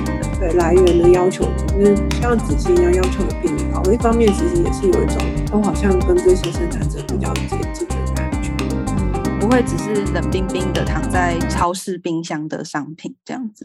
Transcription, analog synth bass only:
0.00 0.16 C2 loud
0.22 0.56 G1 medium
0.60 0.97 C2 medium
1.03 1.12 G1 medium
1.41 1.78 C2 medium
1.95 2.32 C2 loud
2.38 2.72 G1 medium
2.76 3.13 C2 loud
3.19 3.28 G1 medium
3.57 3.94 C2 loud
4.11 4.48 C2 loud
4.54 4.88 G1 medium
4.93 5.30 C2 medium
5.36 5.44 G1 medium
5.73 6.11 C2 medium
6.27 6.40 G1 loud
6.70 6.79 G1 loud
7.08 7.46 C2 loud
7.51 7.60 G1 medium
7.89 8.27 C2 medium
8.44 8.81 C2 loud
8.86 9.20 G1 loud
9.24 9.62 C2 loud
9.67 9.76 G1 medium
10.05 10.43 C2 loud
10.59 10.97 C2 loud
11.02 11.37 G1 medium
11.40 11.63 C2 loud

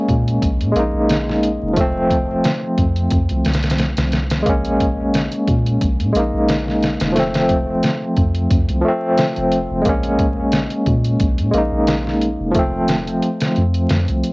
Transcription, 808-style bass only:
0.09 0.38 A#2 loud
0.42 0.62 A#1 loud
0.61 0.74 A#2 loud
0.75 0.91 A#1 loud
0.94 1.58 A#1 medium
1.62 2.42 F1 loud
2.78 3.08 F2 loud
3.12 3.28 F2 medium
3.30 3.44 C2 loud
3.46 3.94 C2 loud
3.98 4.44 C2 medium
4.47 5.29 A#1 medium
5.48 5.78 A#2 loud
5.82 6.01 A#1 loud
6.00 6.13 A#2 loud
6.15 6.31 A#1 loud
6.34 6.97 A#1 medium
7.01 7.81 F1 medium
8.17 8.47 F2 loud
8.51 8.67 F2 loud
8.69 8.83 C2 loud
9.37 9.66 F1 medium
9.71 9.84 F1 loud
9.85 10.68 A#1 loud
10.87 11.17 A#2 loud
11.20 11.40 A#1 loud
11.38 11.52 A#2 loud
11.53 11.70 A#1 loud
11.72 12.36 A#1 loud
12.40 13.20 F1 medium
13.58 13.87 F2 loud
13.91 14.06 F2 loud
14.09 14.22 C2 loud

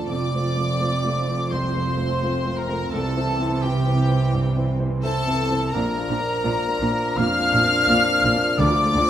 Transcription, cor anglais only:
0.09 1.53 D5 loud
1.51 2.59 C5 medium
2.57 2.91 A#4 medium
2.92 3.64 A4 medium
3.62 4.68 G4 medium
5.03 5.74 A4 loud
5.73 7.19 A#4 medium
7.17 8.59 F5 loud
8.59 9.10 D5 loud

